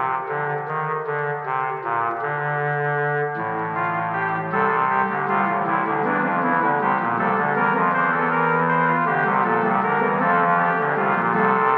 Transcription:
pipe organ
Already playing: C3
0.29 D3
0.68 D#3
1.07 D3
1.46 C3
1.84 A#2
2.22 D3
3.37 A1 A2
3.75 F4
4.13 G4
4.52 C2 C3 A4
4.90 G4
5.09 D2 D3
5.28 C2 C3 F4
5.47 A1 A2
5.67 C2 C3 E4
5.85 D2 D3
6.05 E2 E3 D4
6.23 F2 F3
6.43 E2 E3 E4
6.62 D2 D3
6.81 C2 C3 G4
7.00 A#1 A#2
7.19 C2 C3 A4
7.38 D2 D3
7.56 E2 E3 A#4
7.74 F2 F3
7.94 E2 E3 C5
8.12 A4
8.31 A#4
8.69 C5
8.88 F4
9.06 D2 D3 G4
9.25 C2 C3
9.44 A#1 A#2 A4
9.63 C2 C3
9.83 D2 D3 A#4
10.01 E2 E3
10.20 F2 F3 A4
10.58 G4
10.78 D2 D3
10.97 C2 C3 F4
11.16 A#1 A#2
11.35 C2 C3 A4

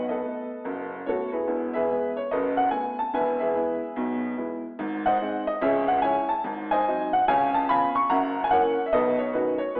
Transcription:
upright piano
Already playing: B1 B2
0.09 A4 B4 D#5
0.24 A3 B3
0.65 F#1 F#2
1.06 A3 B3 F#4 A4 C#5
1.32 E4 G#4 B4
1.47 E1 E2
1.74 G#4 B4 E5
1.90 G#3 B3
2.17 C#5
2.31 F#1 F#2 A4 B4 D#5
2.57 F#5
2.71 A3 B3 G#5
2.99 A5
3.14 E1 E2 B4 E5 G#5
3.39 G#4 B4 E5
3.55 G#3 B3 E4
3.96 B1 B2
4.37 G#3 B3 E4
4.79 G#1 G#2
5.06 C5 D#5 F#5
5.22 G#3 C4 D#4
5.47 D#5
5.61 C#2 C#3 G#4 C#5 E5
5.88 F#5
6.02 G#3 C#4 E4 C#5 E5 G#5
6.29 A5
6.44 G#1 G#2
6.71 C5 D#5 G#5
6.88 F#3 C4 D#4
7.13 F#5
7.28 C#2 C#3 C#5 F5 G#5
7.54 A5
7.69 F3 B3 C#4 F5 G#5 B5
7.95 C#6
8.10 F#1 F#2 E5 F#5 A#5
8.44 G#5
8.51 E3 A#3 C#4 A#4 C#5 F#5
8.86 E5
8.93 B1 B2 A4 B4 D#5
9.18 C#5
9.33 D#3 A3 C#4 D#4 F#4 B4
9.58 C#5
9.75 B1 B2 E4 B4

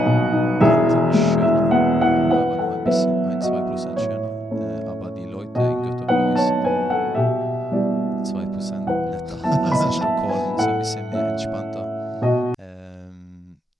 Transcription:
upright piano
Already playing: B1 B2 F#3 D#4 F#4 B4 D#5 F#5 G#5
0.06 B2
0.32 D#4
0.61 E1 E2 G#4 E5
0.87 E3
1.14 G#3
1.42 E3 E5
1.71 B3 F#5
2.01 E3 F#5
2.29 E2 B4 F#5
2.59 A4 F#5
2.85 F#3 B3 E4 B4 E5
3.41 F#4 D#5
3.96 A2 E4 C#5
4.51 A3 C#4 E4
5.55 B2 F#4 D#5
6.08 F#3 B3 D#4 B4 F#5
6.35 C#5 A5
6.64 B4 G#5
6.90 A4 F#5
7.14 B2 G4 E5
7.72 G3 B3 E4 G4 D5
8.87 E2 B4 F#5
9.44 F#3 B3 E4 E5 A5
9.72 D#5 B5
10.01 E5 A5
10.29 B4 G#5
10.56 A2 A4 F#5
11.12 A3 C#4 E4 E5
11.17 A4
12.22 B2 F#4 D#5

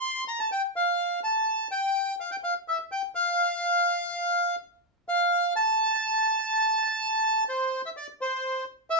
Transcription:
bandoneon
Already playing: C6
0.28 A#5
0.40 A5
0.52 G5
0.76 F5
1.24 A5
1.72 G5
2.20 F5
2.31 G5
2.44 F5
2.68 E5
2.92 G5
3.15 F5
5.09 F5
5.56 A5
7.49 C5
7.86 E5
7.97 D5
8.21 C5
8.90 E5

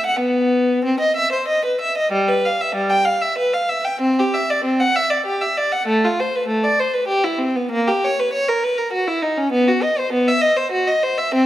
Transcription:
violin
0.06 F#5
0.19 B3
0.85 C4
1.00 D#5
1.17 E5
1.32 C5
1.48 D#5
1.65 B4
1.81 E5
1.98 D#5
2.12 G3
2.28 B4
2.45 F5
2.61 E5
2.75 G3
2.90 G5
3.05 F5
3.21 E5
3.38 B4
3.53 F5
3.69 E5
3.85 G5
4.01 C4
4.19 G4
4.34 E5
4.50 D5
4.64 C4
4.80 F#5
4.96 E5
5.10 D5
5.26 G4
5.41 E5
5.57 D5
5.72 F#5
5.88 A3
6.05 F4
6.20 C5
6.36 B4
6.48 A3
6.64 D5
6.79 C5
6.94 B4
7.08 G4
7.24 E4
7.38 C4
7.56 B3
7.71 A#3
7.88 G4
8.04 C#5
8.19 B4
8.33 C#5
8.48 A#4
8.64 B4
8.78 A#4
8.93 F#4
9.08 E4
9.22 D#4
9.37 C#4
9.52 B3
9.68 F#4
9.83 D#5
9.99 C5
10.13 B3
10.28 E5
10.41 D#5
10.57 C5
10.71 F#4
10.87 D#5
11.03 C5
11.18 E5
11.34 C4

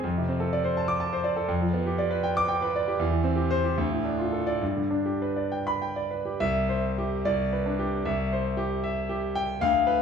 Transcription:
grand piano
0.04 F2
0.18 C3
0.28 C4
0.40 A4
0.53 D5
0.64 C5
0.77 A5
0.88 D6
1.00 A5
1.13 C5
1.24 D5
1.36 A4
1.48 F2
1.61 F3
1.73 B3
1.86 G4
1.98 D5
2.11 B4
2.23 G5
2.37 D6
2.48 G5
2.62 B4
2.76 D5
2.88 G4
2.99 E2
3.11 E3
3.24 C4
3.36 G4
3.50 C5
3.64 G4
3.78 D2
3.92 A2
4.05 D4
4.18 F4
4.32 A4
4.47 D5
4.61 G2
4.76 D3
4.90 D4
5.06 G4
5.22 B4
5.36 D5
5.52 G5
5.67 B5
5.82 G5
5.96 D5
6.11 B4
6.25 G4
6.40 C2 E5
6.69 C5
6.98 G4
7.25 C2 D5
7.53 B4
7.66 D4
7.79 G4
8.05 C2 E5
8.32 C5
8.57 G4
8.84 E5
9.09 G4
9.35 G5
9.61 D2 F5
9.87 B4

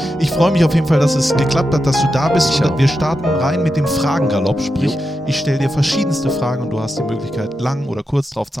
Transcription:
grand piano
Already playing: D#2 D#3 F#4 A#4
0.00 F#3 F#5
0.31 D#5
0.36 D#2 C5
0.69 D#3
0.95 C5
1.02 C4
1.30 A#4
1.35 C#2 F4
1.67 C#3
1.94 G#5
1.99 F3
2.26 F5
2.30 D#2 A#4
2.65 D#3
2.89 F#5
2.97 F#3
3.24 F#2 A#4 D#5
3.58 A#3
3.84 C#5
3.90 C#4
4.18 D#4 C5
4.22 G#2
4.56 C4
4.91 D#3
5.25 D#4
5.60 D#3 G#5
5.92 G#3 C#4 C#5
6.27 G#2 D#4 G#4 A#4 D#5
6.63 D#3
6.97 G#3 F4 A#4 F5
7.33 A#3

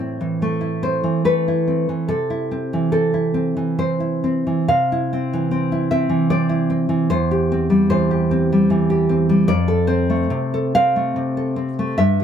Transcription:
nylon-string guitar
Already playing: A2 E4 D5
0.00 C4
0.21 E3
0.42 A3
0.61 E4
0.83 C4 C5
1.04 E3
1.25 A3 B4
1.48 E4
1.68 C4
1.89 E3
2.08 C3 A4
2.30 E4
2.51 C4
2.73 E3
2.92 C4 A4
3.14 E4
3.34 C4
3.57 E3
3.79 C4 C5
4.00 E4
4.24 C4
4.47 E3
4.68 C3 F5
4.92 E4
5.13 C4
5.33 E3
5.51 C4
5.72 E4
5.91 C4 E5
6.09 E3
6.30 C4 D5
6.49 E4
6.70 C4
6.89 E3
7.10 E2 C5
7.31 G4
7.52 C4
7.70 G3
7.90 E3 C5
8.11 G4
8.31 C4
8.52 G3
8.70 E3
8.90 G4
9.09 C4
9.29 G3
9.48 F2 D5
9.68 A4
9.87 C4 C5
10.10 A3
10.30 C3
10.54 A4
10.75 C4 F5
10.96 A3
11.16 C3
11.37 A4
11.56 C4
11.79 A3
11.98 G2 E5
12.20 G3

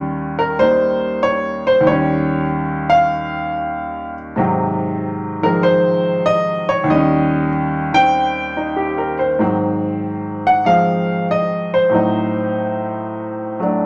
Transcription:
grand piano
Already playing: D#2 D#3 G3 C#4
0.39 A#4
0.59 G3 A#3 D#4 C5
1.23 C#5
1.67 C5
1.80 D#2
1.85 D#3 G3 C#5
1.92 C#4
2.90 F5
4.36 G#2 C3 D#3 F#3
5.42 D#3 F3 G#3 A#4
5.63 C5
6.26 D#5
6.69 C#5
6.84 D#2 D#3
6.90 G3 D#5
6.94 C#4
7.92 D#3 C4 G5
8.57 D#4
8.76 G4
8.98 A#4
9.19 C5
9.39 G#2 D#3 F#3 C4
10.47 F#5
10.65 F3 G#3 C4 F5
11.31 D#5
11.74 C5
11.90 A2 F#3 C4
11.95 D#4
13.60 F#3 A3 D4

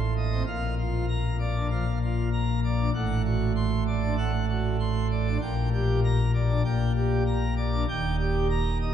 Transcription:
pipe organ
Already playing: A1 A2 C6
0.17 D#5
0.32 C4
0.47 A#1 A#2 F5
0.78 F4
1.08 A#5
1.40 D5
1.56 D4
1.71 F3 F5
2.02 F4
2.33 A#5
2.64 D5
2.79 D4
2.95 A1 A2 F#5
3.25 F#4
3.56 C6
3.87 D5
4.02 D4
4.17 A3 F#5
4.50 F#4
4.80 C6
5.11 D5
5.28 D4
5.42 A#1 A#2 G5
5.73 G4
6.04 A#5
6.34 D5
6.49 D4
6.65 A#1 A#2 G5
6.96 G4
7.27 A#5
7.57 D5
7.73 D4
7.89 D#1 D#2 G5
8.20 G4
8.50 A#5
8.81 D#5

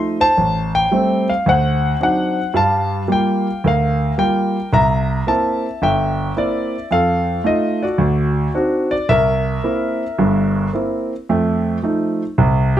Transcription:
grand piano
Already playing: F3 A3 D#4 D#5 C6
0.20 C5 A5
0.37 A1
0.75 G5
0.92 G3 A3 C4
1.29 F5
1.46 D2 C5 F#5
2.00 F#3 C4 D4 D#4 F#5
2.54 G2 G3 F5 A5
3.08 G3 A#3 F4
3.12 G5
3.64 D2 A#4 F5
4.18 G3 A#3 F4 G5
4.73 C2 E5 A#5
5.27 A#3 C4 E4 A5
5.82 G1 E5 G5
6.37 A#3 C4 E4 D5
6.91 F2 A4 F5
7.44 A3 D#4 F4 D#5
7.83 F#4 D5
7.98 D2
8.54 C4 D4 D#4 F#4
8.91 D5
9.09 C2 A#4 E5
9.64 A#3 C4 E4
10.18 G1 G2
10.73 A#3 C4 E4
11.29 F2 A3
11.83 F3 A3 D#4
12.38 C2 C3

